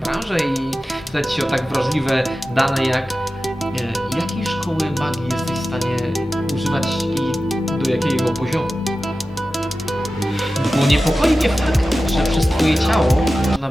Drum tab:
CC |----------------|----------------|----------------|----------------|
RD |----------------|----------------|----------------|----------------|
HH |xxx-x-x-x-x-x-x-|xxx-x-x-x-x-x-xx|xxx-x-x-x-x-x-x-|xxx-x-x-x-x-x-xx|
SH |----------------|----------------|----------------|----------------|
SD |----------------|----------------|----------------|----------------|
BD |----------------|----------------|----------------|----------------|

CC |----------------|----------------|----------------|----------------|
RD |----------------|----------------|----------------|----------------|
HH |xxx-x-x-x-x-x-x-|xxx-x-x-x-x-x-xx|xxx-x-x-x-x-x-x-|xxxxx-x-x-x-x-xx|
SH |----------------|----------------|----------------|----------------|
SD |----------------|----------------|----------------|-------------ooo|
BD |----------------|----------------|----------------|----------------|

CC |x---------------|----------------|
RD |xxx-xxx-xxxxx-x-|x-x-x-x-x-x-x-x-|
HH |xxx-x-x-x-x-x-x-|xxx-x-x-x-x-x-x-|
SH |--x---x---x---x-|--x---xx--x---x-|
SD |---oo-------o--o|---oo---ro-rooro|
BD |o---------o-----|--o-------o-----|